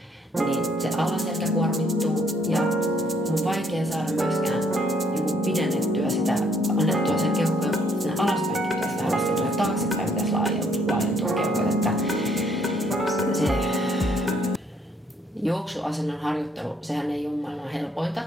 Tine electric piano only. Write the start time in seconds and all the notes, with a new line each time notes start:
0.34 F3 A#3 C#4
0.40 G#4
2.53 F3 A#3 C#4
2.58 A#4
4.18 G3 B3 C#4 A4
4.71 F#3 A#3 C4
4.76 G#4
6.89 F#3 A#3 C4
6.95 G#4
8.28 A#5
8.55 F#5
9.07 F3 A#3 C#4
9.13 G#4
11.25 F3 A#3 C#4
11.31 F#4
11.37 G#4
12.90 G3 B3 C#4 G#4
13.00 A4
13.44 F#3 A#3 C4
13.49 G#4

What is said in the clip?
niin se alaselkä kuormittuu ja on vaikea saada myöskään niin kuin pidennettyä sitä, annettua sen keuhko sinne alaspäinkin pitäisi vähän laskeutua ja taaksepäin pitäisi laajentua, laajentua keuhkot, että se juoksuasennon harjoittelu, sehän ei ole maailman helpointa.